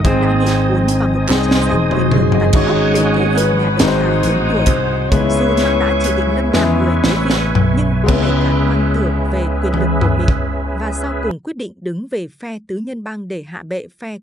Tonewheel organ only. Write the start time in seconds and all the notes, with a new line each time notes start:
Already playing: D#5 D#6
0.04 C5 G#5
2.53 C#5 F#5 G#5 D#6
3.81 C5
5.12 B4 E5 C#6
8.07 C#4 G#4 B4 E5